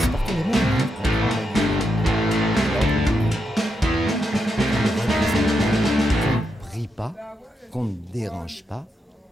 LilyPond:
<<
  \new Staff \with { instrumentName = "Distorted electric guitar" } { \clef bass \time 4/4 \key a \minor \tempo 4 = 118 r4 <c g c'>8 r8 <a, e a>8 r8 <g, d g>8 <a, e>8 | <a, e a>4 <c g c'>8 <d a d'>8 <a, e>8 r4 <e b e'>8 | r4 <c g c'>8 r8 <dis bes dis'>8 <d a d'>8 <a, e a>8 <d a d'>8 | <a, e a>8 r2. r8 | }
  \new Staff \with { instrumentName = "Fingered electric bass" } { \clef bass \time 4/4 \key a \minor r4 c,8 r8 a,,8 r8 g,,8 a,,8 | a,,4 c,8 d,8 a,,8 r4 e,8 | r4 c,8 r8 dis,8 d,8 a,,8 d,8 | a,,8 r2. r8 | }
  \new DrumStaff \with { instrumentName = "Drums" } \drummode { \time 4/4 <bd cymr>8 cymr8 <cymr sn>8 cymr8 <bd cymr>8 <cymr sn>8 <cymr sn>8 cymr8 | <bd cymr>8 cymr8 <cymr sn>8 <bd cymr>8 <bd cymr>8 cymr8 <cymr sn>8 <bd cymr>8 | sn16 sn16 sn16 sn16 sn16 sn16 sn16 sn16 sn16 sn16 sn16 sn16 sn16 sn16 sn16 sn16 | <cymc bd>4 r4 r4 r4 | }
>>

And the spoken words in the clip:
C'est partout les mêmes. Hein? On croit en un Dieu unique, qui est l'ordre du monde, qu'on ne représente pas, qu'on ne prie pas, qu'on ne dérange pas,